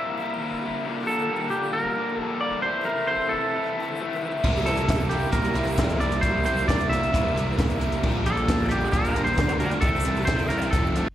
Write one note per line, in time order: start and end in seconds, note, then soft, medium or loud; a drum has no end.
0.00 0.19 C3 medium
0.00 0.19 G3 loud
0.00 0.20 A#3 loud
0.00 0.83 A#3 medium
0.00 0.20 E4 loud
0.00 0.59 E5 medium
0.00 0.83 E5 medium
0.00 0.83 C6 medium
0.20 0.40 C3 medium
0.20 0.40 G3 medium
0.20 0.40 A#3 medium
0.20 0.41 E4 medium
0.41 0.62 C3 medium
0.41 0.62 G3 medium
0.41 0.63 A#3 medium
0.41 0.63 E4 loud
0.63 0.84 C3 medium
0.63 0.85 G3 medium
0.63 0.85 A#3 medium
0.63 0.85 E4 medium
0.85 1.06 A#2 loud
0.85 1.07 D3 loud
0.85 1.07 G3 loud
0.85 2.64 A#3 medium
0.85 1.08 A#3 loud
0.85 1.08 D4 loud
0.85 2.63 G4 medium
0.85 2.63 F5 medium
0.85 2.63 G5 medium
1.07 1.29 A#2 medium
1.07 1.29 D3 medium
1.07 1.29 G3 medium
1.07 1.30 A#3 medium
1.07 1.30 D4 medium
1.07 1.50 A4 medium
1.30 1.50 A#2 medium
1.30 1.51 D3 medium
1.30 1.51 G3 loud
1.30 1.51 A#3 loud
1.30 1.52 D4 loud
1.50 1.72 A#2 medium
1.50 1.73 D3 medium
1.50 1.73 G3 medium
1.50 1.73 A#3 medium
1.50 1.74 D4 loud
1.50 1.73 G4 medium
1.73 1.96 A#2 loud
1.73 1.96 D3 loud
1.73 1.96 G3 loud
1.73 1.97 A#3 loud
1.73 1.98 D4 loud
1.73 2.18 A#4 loud
1.97 2.19 A#2 medium
1.97 2.20 D3 medium
1.97 2.20 G3 medium
1.97 2.20 A#3 medium
1.97 2.21 D4 medium
2.18 2.41 A#2 medium
2.18 2.42 D3 medium
2.18 2.42 G3 medium
2.18 2.43 A#3 medium
2.18 2.43 D4 loud
2.18 2.37 A4 loud
2.41 2.63 A#2 medium
2.41 2.64 D3 medium
2.41 2.64 G3 medium
2.41 2.64 A#3 medium
2.41 2.64 D4 medium
2.41 2.62 D5 medium
2.62 2.86 C3 loud
2.62 2.86 E3 medium
2.62 2.86 A3 loud
2.62 4.41 C4 medium
2.62 4.41 A4 medium
2.62 2.87 C5 loud
2.62 7.98 E5 medium
2.62 7.98 C6 medium
2.66 2.88 E4 loud
2.85 3.10 C3 medium
2.85 3.10 E3 medium
2.85 3.09 A3 medium
2.85 3.11 E4 medium
2.85 3.09 A#4 medium
3.07 3.32 C3 medium
3.07 3.33 E3 medium
3.07 3.32 A3 loud
3.07 3.33 E4 medium
3.07 3.32 C5 loud
3.29 3.54 C3 medium
3.29 4.16 A4 medium
3.34 3.55 E3 medium
3.34 3.54 A3 medium
3.34 3.56 E4 medium
3.55 3.77 C3 loud
3.55 3.77 E3 loud
3.55 3.77 A3 medium
3.55 3.78 E4 loud
3.77 3.98 C3 medium
3.77 3.99 E3 medium
3.77 3.99 A3 medium
3.77 4.00 E4 medium
3.99 4.22 C3 medium
3.99 4.22 E3 medium
3.99 4.22 A3 medium
3.99 4.23 E4 medium
4.22 4.44 C3 medium
4.22 4.44 E3 medium
4.22 4.43 A3 medium
4.22 4.45 E4 medium
4.44 4.62 C2 medium
4.44 4.66 C3 loud
4.44 4.66 G3 medium
4.44 7.99 A#3 medium
4.44 4.67 A#3 medium
4.44 4.67 E4 loud
4.44 kick loud
4.44 crash medium
4.66 4.84 C2 loud
4.66 4.87 C3 medium
4.66 4.88 G3 medium
4.66 4.89 A#3 medium
4.66 4.89 E4 medium
4.66 5.09 A4 medium
4.66 closed hi-hat medium
4.77 closed hi-hat soft
4.88 5.24 C2 medium
4.88 5.10 C3 medium
4.88 5.11 G3 medium
4.88 5.11 A#3 loud
4.88 5.11 E4 medium
4.88 kick loud
4.88 snare loud
4.88 closed hi-hat loud
5.09 5.32 C3 medium
5.09 5.34 G3 medium
5.09 5.34 A#3 medium
5.09 5.33 E4 medium
5.09 5.31 G4 medium
5.09 closed hi-hat medium
5.33 5.51 C2 medium
5.33 5.54 C3 loud
5.33 5.55 G3 loud
5.33 5.56 A#3 loud
5.33 5.56 E4 loud
5.33 6.02 A#4 medium
5.33 kick loud
5.33 closed hi-hat loud
5.45 closed hi-hat soft
5.55 5.73 C2 loud
5.55 5.77 C3 medium
5.55 5.79 G3 medium
5.55 5.80 A#3 medium
5.55 5.79 E4 medium
5.55 closed hi-hat medium
5.67 closed hi-hat soft
5.75 5.96 F2 medium
5.75 6.00 C3 loud
5.75 5.99 G3 medium
5.75 6.00 A#3 loud
5.75 kick loud
5.75 snare loud
5.75 closed hi-hat loud
5.79 6.01 G3 medium
5.79 6.02 A#3 medium
5.79 6.02 E4 loud
5.90 closed hi-hat soft
5.99 6.17 C2 medium
5.99 6.23 C3 medium
5.99 6.25 G3 medium
5.99 6.25 A#3 medium
5.99 6.21 D5 medium
5.99 closed hi-hat medium
6.03 6.24 E4 loud
6.12 closed hi-hat soft
6.21 6.41 C2 loud
6.21 6.45 C3 loud
6.21 6.46 G3 loud
6.21 6.43 C5 medium
6.21 kick loud
6.21 closed hi-hat loud
6.25 6.47 A#3 loud
6.25 6.46 E4 loud
6.44 6.62 C2 medium
6.44 6.68 C3 medium
6.44 6.69 G3 medium
6.44 6.69 A#3 medium
6.44 6.69 E4 medium
6.44 6.67 C5 loud
6.44 closed hi-hat medium
6.58 closed hi-hat soft
6.68 6.86 C2 medium
6.68 6.91 C3 medium
6.68 6.92 G3 medium
6.68 6.92 A#3 loud
6.68 6.92 E4 medium
6.68 6.89 D5 loud
6.68 kick loud
6.68 snare loud
6.68 closed hi-hat loud
6.81 closed hi-hat soft
6.89 7.08 C2 loud
6.89 7.13 C3 medium
6.89 7.14 G3 medium
6.89 7.13 A#3 medium
6.89 7.14 E4 medium
6.89 7.76 E5 loud
6.89 closed hi-hat medium
7.03 closed hi-hat soft
7.14 7.32 C2 loud
7.14 7.35 C3 loud
7.14 7.36 G3 loud
7.14 7.36 A#3 medium
7.14 7.37 E4 medium
7.14 kick loud
7.14 closed hi-hat loud
7.35 7.53 C2 loud
7.35 7.58 C3 medium
7.35 7.59 G3 medium
7.35 7.59 A#3 medium
7.35 7.59 E4 medium
7.35 closed hi-hat medium
7.58 7.94 C2 medium
7.58 7.81 C3 medium
7.58 7.81 G3 medium
7.58 7.81 A#3 medium
7.58 7.82 E4 medium
7.58 kick loud
7.58 snare loud
7.58 closed hi-hat loud
7.70 closed hi-hat soft
7.81 8.02 C3 medium
7.81 8.02 G3 medium
7.81 8.02 A#3 loud
7.81 8.03 E4 medium
7.81 closed hi-hat medium
7.92 closed hi-hat medium
8.03 8.21 A#1 loud
8.03 8.26 A#2 loud
8.03 8.26 D3 loud
8.03 8.27 G3 loud
8.03 8.27 A#3 loud
8.03 8.28 D4 loud
8.03 9.81 G4 medium
8.03 9.81 F5 medium
8.03 9.81 G5 medium
8.03 kick loud
8.03 crash loud
8.26 8.43 A#1 medium
8.26 8.47 A#2 medium
8.26 8.48 D3 medium
8.26 8.48 G3 medium
8.26 8.48 A#3 medium
8.26 8.48 D4 medium
8.26 8.72 A4 loud
8.26 closed hi-hat medium
8.37 closed hi-hat soft
8.48 8.84 A#1 medium
8.48 8.70 A#2 medium
8.48 8.71 D3 medium
8.48 8.71 G3 medium
8.48 8.71 A#3 loud
8.48 8.72 D4 loud
8.48 kick loud
8.48 snare loud
8.48 closed hi-hat loud
8.71 8.92 A#2 medium
8.71 8.93 D3 medium
8.71 8.94 G3 medium
8.71 8.94 A#3 medium
8.71 8.94 D4 medium
8.71 8.94 G4 medium
8.71 closed hi-hat medium
8.92 9.11 A#1 medium
8.92 9.15 A#2 medium
8.92 9.16 D3 medium
8.92 9.16 G3 loud
8.92 9.17 A#3 loud
8.92 9.16 D4 loud
8.92 9.24 A#4 loud
8.92 kick loud
8.92 closed hi-hat loud
9.05 closed hi-hat soft
9.16 9.33 A#1 loud
9.16 9.37 A#2 medium
9.16 9.38 D3 medium
9.16 9.38 G3 medium
9.16 9.39 A#3 medium
9.16 9.39 D4 medium
9.16 closed hi-hat medium
9.24 9.59 C5 loud
9.24 closed hi-hat soft
9.38 9.56 D2 medium
9.38 9.59 A#2 medium
9.38 9.59 D3 loud
9.38 9.60 G3 medium
9.38 9.60 A#3 loud
9.38 9.61 D4 medium
9.38 kick loud
9.38 snare loud
9.38 closed hi-hat loud
9.49 closed hi-hat medium
9.60 9.78 D2 medium
9.60 9.81 A#2 medium
9.60 9.81 D3 medium
9.60 9.82 G3 medium
9.60 9.82 A#3 medium
9.60 9.82 D4 loud
9.60 9.80 A#4 medium
9.60 closed hi-hat medium
9.71 closed hi-hat soft
9.81 10.00 C2 medium
9.81 10.05 C3 loud
9.81 10.05 E3 loud
9.81 10.06 A3 loud
9.81 10.06 C4 loud
9.81 10.25 A4 loud
9.81 11.08 A4 medium
9.81 10.72 E5 medium
9.81 10.73 C6 medium
9.81 kick loud
9.81 closed hi-hat loud
9.95 snare soft
10.04 10.23 C2 medium
10.04 10.26 C3 medium
10.04 10.27 E3 medium
10.04 10.28 A3 medium
10.04 10.28 C4 medium
10.04 closed hi-hat medium
10.17 closed hi-hat soft
10.25 10.46 C2 medium
10.25 10.49 C3 loud
10.25 10.49 E3 loud
10.25 10.50 A3 loud
10.25 10.48 C5 loud
10.25 kick loud
10.25 snare loud
10.25 closed hi-hat loud
10.29 10.51 C4 medium
10.39 closed hi-hat soft
10.49 10.68 C2 loud
10.49 10.71 C3 medium
10.49 10.72 E3 medium
10.49 10.72 A3 medium
10.49 10.72 C4 loud
10.49 10.70 A#4 medium
10.49 closed hi-hat medium
10.62 closed hi-hat medium
10.71 10.91 F1 medium
10.71 10.95 F2 medium
10.71 10.96 C3 medium
10.71 10.96 F3 loud
10.71 10.96 A3 loud
10.71 11.08 A4 medium
10.71 11.08 F5 medium
10.71 11.08 E6 medium
10.71 kick loud
10.71 closed hi-hat loud
10.75 10.97 C4 loud
10.95 11.08 F1 loud
10.95 11.08 F2 medium
10.95 11.08 C3 medium
10.95 11.08 F3 medium
10.95 11.08 A3 medium
10.95 11.08 C4 medium
10.95 closed hi-hat medium